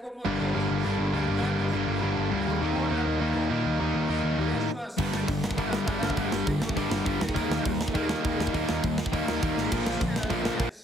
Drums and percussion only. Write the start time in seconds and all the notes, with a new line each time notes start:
4.98 kick, crash
5.13 snare
5.28 kick, open hi-hat
5.44 snare
5.51 kick
5.58 kick, open hi-hat
5.73 snare
5.88 kick, open hi-hat
6.03 snare
6.10 kick
6.17 kick, open hi-hat
6.32 snare
6.47 kick, open hi-hat
6.62 snare
6.69 kick
6.77 kick, open hi-hat
6.91 snare
7.06 kick, open hi-hat
7.21 snare
7.29 kick
7.36 kick, open hi-hat
7.51 snare
7.65 kick, open hi-hat
7.81 snare
7.88 kick
7.95 kick, open hi-hat
8.09 snare
8.24 kick, open hi-hat
8.40 snare
8.47 kick
8.54 kick, open hi-hat
8.69 snare
8.84 kick, open hi-hat
8.98 snare
9.06 kick
9.13 kick, open hi-hat
9.28 snare
9.43 kick, open hi-hat
9.58 snare
9.72 kick, crash
9.86 snare
10.01 kick, open hi-hat
10.16 snare
10.23 kick
10.30 kick, open hi-hat
10.45 snare
10.60 kick, open hi-hat